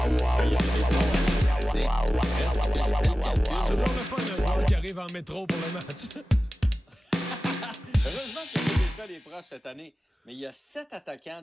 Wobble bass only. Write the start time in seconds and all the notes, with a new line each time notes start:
0.09 B1
0.50 B1
1.12 E1
1.32 E1
1.41 G#1
1.73 D#1
2.14 B1
2.54 G#1
2.75 G#1
3.16 F#1
3.36 D#1
3.77 G#1
4.38 G#1